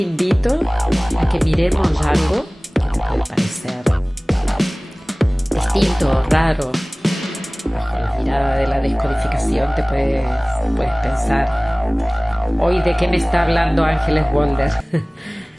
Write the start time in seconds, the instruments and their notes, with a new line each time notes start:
0.19 snare, closed hi-hat
0.31 kick
0.49 closed hi-hat
0.61 wobble bass A1
0.80 closed hi-hat
0.92 snare
1.10 wobble bass A1, closed hi-hat
1.23 kick
1.41 kick, closed hi-hat
1.53 kick
1.71 wobble bass C#2, closed hi-hat
1.84 kick, snare
2.03 closed hi-hat
2.15 snare
2.33 snare
2.64 closed hi-hat
2.76 wobble bass A1, kick
2.94 closed hi-hat
3.25 closed hi-hat
3.37 snare
3.56 closed hi-hat
3.68 snare
3.86 wobble bass E2, kick, closed hi-hat
4.17 closed hi-hat
4.29 wobble bass G1, kick, snare
4.48 snare, closed hi-hat
4.60 snare
5.09 snare, closed hi-hat
5.21 kick
5.39 closed hi-hat
5.46 closed hi-hat
5.51 wobble bass A1, closed hi-hat
5.61 closed hi-hat
5.70 closed hi-hat
5.82 snare
6.00 wobble bass A1, closed hi-hat
6.13 kick
6.31 wobble bass A1, kick, closed hi-hat
6.62 closed hi-hat
6.74 snare
6.93 closed hi-hat
7.05 snare
7.23 snare
7.35 closed hi-hat
7.44 closed hi-hat
7.53 closed hi-hat
7.59 closed hi-hat
7.65 wobble bass A1